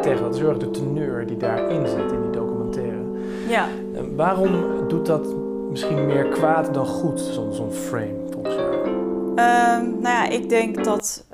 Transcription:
Already playing: D#5
0.04 G3 E4 F4 G4
0.14 A4
1.43 G4 E5
1.57 F4 D5
1.70 E4 C5
1.85 C4 A4
1.96 G3 B3 F#4 A4
4.44 G#3 C4 G4 G#4
4.54 A#4
5.83 G4 D#5
5.97 D#4 C5
6.11 D4 A#4
6.25 C4 G#4
6.37 F3 C#4 D#4 C5
8.45 G4 D#5
8.58 F4 C#5
8.73 D#4 C5
8.84 G3 C4 E4 F4 A4
10.77 G3 B3 D4 F#4 A4

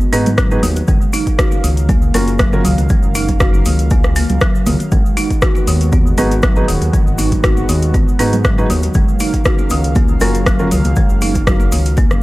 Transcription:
Already playing: D#3 G#3 B3 F#4
0.01 cabasa
0.12 G#2 B3 D#4 F#4 G#4 B4, open hi-hat, high conga, cabasa
0.26 closed hi-hat, high conga, low conga, cabasa
0.38 F#3, kick, cross-stick, closed hi-hat, cabasa
0.51 D#4 F#4 G#4 B4, cabasa
0.63 D#2 D#3, open hi-hat, high conga, low conga, cabasa
0.76 closed hi-hat, muted conga, cabasa
0.88 F#1 C#3 F#3 G#3 A#3 F5, kick, closed hi-hat, mid tom, cabasa
1.01 cabasa
1.13 D#4, open hi-hat, muted conga, cabasa
1.27 kick, closed hi-hat, cabasa
1.39 F#4, kick, cross-stick, closed hi-hat, cabasa
1.52 muted conga, cabasa
1.64 C#2 D#3, open hi-hat, high conga, cabasa
1.77 closed hi-hat, cabasa
1.89 A#3, kick, closed hi-hat, muted conga, high conga, low conga, cabasa
2.02 cabasa
2.14 F#1 A#3 C#4 F4 F#4 A#4, open hi-hat, high conga, low conga, cabasa
2.28 closed hi-hat, cabasa
2.39 F#3, kick, cross-stick, closed hi-hat, muted conga, high conga, cabasa
2.53 C#4 F4 F#4 A#4, mid tom, cabasa
2.64 C#2 D#3, open hi-hat, low conga, cabasa
2.78 C#2, closed hi-hat, muted conga, cabasa
2.89 G#3, kick, closed hi-hat, mid tom, cabasa
3.03 F#1, cabasa
3.15 D#4, open hi-hat, muted conga, cabasa
3.28 kick, closed hi-hat, low conga, cabasa
3.40 F#4, kick, cross-stick, closed hi-hat, cabasa
3.54 muted conga, cabasa
3.65 C#2 D#3, open hi-hat, high conga, cabasa
3.79 closed hi-hat, cabasa
3.90 C#2 A#3, kick, closed hi-hat, muted conga, high conga, cabasa
4.03 cross-stick, cabasa
4.16 A#3, open hi-hat, high conga, cabasa
4.29 C#2, closed hi-hat, high conga, low conga, cabasa
4.41 F#3, kick, cross-stick, closed hi-hat, muted conga, cabasa
4.55 cabasa
4.66 C#2 D#3, open hi-hat, mid tom, high conga, low conga, cabasa
4.80 closed hi-hat, muted conga, cabasa
4.92 G#1 D#3 G#3 B3 F#4, kick, closed hi-hat, mid tom, cabasa
5.06 cabasa
5.17 D#4, open hi-hat, muted conga, cabasa
5.30 kick, closed hi-hat, cabasa
5.42 F#4, kick, cross-stick, closed hi-hat, cabasa
5.55 muted conga, cabasa
5.67 D#2 D#3, open hi-hat, high conga, cabasa
5.81 closed hi-hat, cabasa
5.92 B3, kick, closed hi-hat, muted conga, high conga, low conga, cabasa
6.07 cabasa
6.17 G#1 B3 D#4 F#4 G#4 B4, open hi-hat, high conga, low conga, cabasa
6.31 closed hi-hat, cabasa
6.42 F#3, kick, cross-stick, closed hi-hat, muted conga, high conga, cabasa
6.56 D#4 F#4 G#4 B4, mid tom, cabasa
6.68 D#1 D#3, open hi-hat, low conga, cabasa
6.81 D#2, closed hi-hat, muted conga, cabasa
6.93 G#3, kick, closed hi-hat, mid tom, cabasa
7.07 G#1, cabasa
7.18 D#4, open hi-hat, muted conga, cabasa
7.32 kick, closed hi-hat, low conga, cabasa
7.43 F#4, kick, cross-stick, closed hi-hat, cabasa
7.57 muted conga, cabasa
7.69 D#2 D#3, open hi-hat, high conga, cabasa
7.82 closed hi-hat, cabasa
7.94 G#1 B3, kick, closed hi-hat, muted conga, high conga, cabasa
8.08 cabasa
8.19 G#2 B3 D#4 F#4 G#4 B4, open hi-hat, high conga, cabasa
8.33 closed hi-hat, high conga, low conga, cabasa
8.44 F#3, kick, cross-stick, closed hi-hat, muted conga, cabasa
8.58 D#4 F#4 G#4 B4, cabasa
8.70 D#2 D#3, open hi-hat, high conga, low conga, cabasa
8.82 closed hi-hat, muted conga, cabasa
8.94 F#1 C#3 F#3 G#3 A#3 F5, kick, closed hi-hat, mid tom, cabasa
9.08 cabasa
9.19 D#4, open hi-hat, muted conga, cabasa
9.33 kick, closed hi-hat, cabasa
9.45 F#4, kick, cross-stick, closed hi-hat, cabasa
9.58 muted conga, cabasa
9.70 C#2 D#3, open hi-hat, high conga, cabasa
9.84 closed hi-hat, cabasa
9.95 A#3, kick, closed hi-hat, muted conga, high conga, low conga, cabasa
10.08 cabasa
10.20 F#1 A#3 C#4 F4 F#4 A#4, open hi-hat, high conga, low conga, cabasa
10.35 closed hi-hat, cabasa
10.46 F#3, kick, cross-stick, closed hi-hat, muted conga, high conga, cabasa
10.59 C#4 F4 F#4 A#4, mid tom, cabasa
10.71 C#2 D#3, open hi-hat, low conga, cabasa
10.84 C#2, closed hi-hat, muted conga, cabasa
10.96 G#3, kick, closed hi-hat, mid tom, cabasa
11.09 F#1, cabasa
11.21 D#4, open hi-hat, muted conga, cabasa
11.35 kick, closed hi-hat, low conga, cabasa
11.47 F#4, kick, cross-stick, closed hi-hat, low conga, cabasa
11.60 muted conga, cabasa
11.72 C#2 D#3, open hi-hat, high conga, cabasa
11.85 closed hi-hat, cabasa
11.97 A#3, kick, closed hi-hat, muted conga, high conga, cabasa
12.11 F#1, cross-stick, cabasa

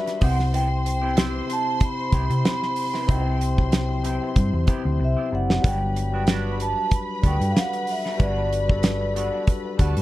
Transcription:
Already playing: G3 D4 F#4 B4 E5 B5
0.06 muted clean electric guitar stroke, snare, closed hi-hat
0.20 C2 C3 B3 C4 E4 G4 C5 F#5 C6, kick, open hi-hat
0.39 snare
0.53 B3 E4 G4 G5, closed hi-hat
0.70 muted clean electric guitar stroke
0.85 muted clean electric guitar stroke, closed hi-hat
1.02 C3 B3 C4 E4 G4 C5
1.16 B3 E4 G4, snare, closed hi-hat
1.48 C3 C4 E4 C5, muted clean electric guitar stroke, closed hi-hat
1.53 A5
1.66 muted clean electric guitar stroke
1.80 muted clean electric guitar stroke, kick, closed hi-hat
1.85 B5
2.12 C2 C3 B3 C4 E4 G4 C5, kick, closed hi-hat
2.30 C3, muted clean electric guitar stroke, closed hi-hat
2.44 B5, muted clean electric guitar stroke, snare, closed hi-hat
2.62 muted clean electric guitar stroke, snare
2.76 open hi-hat
2.93 B3 E4 G4, snare
3.07 C2 C3 A#3 C4 D#4 E4 F#4 C5, kick, closed hi-hat
3.12 G5
3.21 B3 E4 G4
3.41 closed hi-hat
3.55 C3 F#3 C4 E4, muted clean electric guitar stroke, kick
3.72 muted clean electric guitar stroke, snare, closed hi-hat
3.89 muted clean electric guitar stroke
4.02 C3 B3 C4 E4 G4 C5, closed hi-hat
4.21 B3 E4 G4
4.36 G2, muted clean electric guitar stroke, kick, closed hi-hat
4.53 E2, muted clean electric guitar stroke
4.66 C3 B3 C4 E4 G4, kick, closed hi-hat
4.70 C5
4.85 D2
4.99 C2, muted clean electric guitar stroke
5.04 E5
5.17 B3 E4 G4
5.30 F#1 C3 C4 E4 D5, muted clean electric guitar stroke
5.35 F#5
5.49 muted clean electric guitar stroke, snare
5.62 G1 F#3 G3 B3 D4 F#4 B4 B5, kick, closed hi-hat
5.67 G5
5.82 muted clean electric guitar stroke
5.96 muted clean electric guitar stroke, closed hi-hat
6.12 G3 B3 D4 F#4 B4
6.27 B3 D4 F#4, snare, closed hi-hat
6.58 G3 D4 F#4, muted clean electric guitar stroke, closed hi-hat
6.62 B4 A5
6.77 muted clean electric guitar stroke
6.91 muted clean electric guitar stroke, kick, closed hi-hat
6.95 B5
7.22 D2 G3 B3 D4 F#4 A4, kick, closed hi-hat
7.27 G5
7.32 B4
7.40 G2, muted clean electric guitar stroke, closed hi-hat
7.51 F5
7.56 F#5, muted clean electric guitar stroke, snare, closed hi-hat
7.73 muted clean electric guitar stroke, closed hi-hat
7.87 open hi-hat
7.91 E5
8.05 B3 D4 F#4, snare
8.17 G1 G3 B3 D4 F#4, kick, closed hi-hat
8.21 F#4 B4 D5
8.53 closed hi-hat
8.67 G3 D4 F#4 A4, muted clean electric guitar stroke, kick
8.83 muted clean electric guitar stroke, snare, closed hi-hat
9.01 muted clean electric guitar stroke
9.14 G3 B3 D4 F#4, closed hi-hat
9.18 A4
9.25 B4
9.33 B3 D4 F#4
9.47 muted clean electric guitar stroke, kick, closed hi-hat
9.66 muted clean electric guitar stroke
9.78 D2 G3 B3 D4 F#4 A4 B4 A5, kick, closed hi-hat
9.97 G2, closed hi-hat

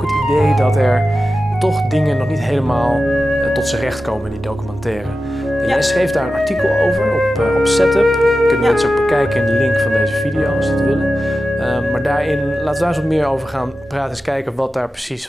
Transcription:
Already playing: C#2 G#2 G#3 D#4 G#4
0.02 A#3 C6
0.22 A#5
0.38 G#1 G#2 G#5
0.58 F#5
0.76 G#4 F5
1.14 A#3 F#5
1.34 G#5
1.52 F#4 F#5
1.90 D#3 D#5
2.28 A#3
2.66 C#2 C#5
3.05 G#4
3.45 A#3
3.85 F4
4.23 G#2
4.63 A#3
5.03 C#2
5.43 F4 C#5
5.82 A#3
6.20 D#4 D#5
6.57 G#2 C#5
6.96 A#3 C5
7.35 C#2 A#4
7.79 F#4
8.23 A#3
8.73 D#4 G#4
9.25 G#2 C#5
9.80 A#3
10.34 C#2 C#5
10.41 G#2
10.48 F3
10.54 G#3
10.61 C#4
10.67 D#4

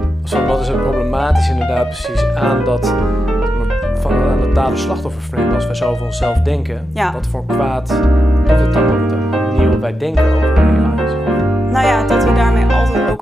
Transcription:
0.03 D#2
0.32 G#3 B3 D4 F#4 F5
0.46 E1 F#5
0.73 G#3 B3 D4 G#4
0.78 B4
0.93 D5
1.15 C#2
1.20 F#5
1.30 D#2
1.35 G5
1.61 F5
1.76 D#5
1.99 muted upright bass stroke
2.04 C#5
2.15 A#1 D5
2.41 G3 A#3 D4 F4 C5
2.60 B4
2.82 G#3 C4 D#4 G4
2.87 A#4
2.98 F1 G#4
3.28 A4
3.42 A#4
3.70 C5
3.82 E1 D5
4.09 G#3 B3 D4 F#4
4.38 B1
4.52 D2
4.65 D#2 G3 A#3 D4 F4
5.37 G3 A#3 D4 F4
5.50 A#1 D5
5.82 D#5
6.20 A#2 F5
6.35 D#2
7.20 A#1
7.49 G3 A#3 D4 F4
7.89 C3 G3 A#3 D4 D#4
8.03 C2
8.45 A#1 C5 D5 D#5
8.49 D#4 A#4
8.75 G3 A#3 C4 D4 D#4 G4 C5
8.88 G2 A#3 D#4 G4 A#4
9.32 C4 D#4 G4 C5
9.57 E2 G3 A3 C4 D#4
9.72 A2
10.14 C#2 D#4 A4 C5 D#5
10.42 C4 G4 A4 C5
10.56 D2 F#3 A3 A#3 C4 D#4 A#4
10.98 C4 F#4 A4 C5
11.26 G3 A#3 D4 F4
11.39 G1
11.83 D4 G4 A#4 D5
12.10 G3 A#3 C4 D4 F4 C5
12.23 A#1 F4 A#4
12.27 A#3 G4
12.69 C4 C5
12.94 G#3 C4 C#4 F4, muted upright bass stroke
13.08 A#1

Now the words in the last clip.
Van wat is het problematisch inderdaad precies aan dat, aan dat dader-slachtoffer Als wij zo over onszelf denken, ja. wat voor kwaad doet het allemaal niet? De manier waarop wij denken over AI zelf. Nou ja, dat we daarmee altijd ook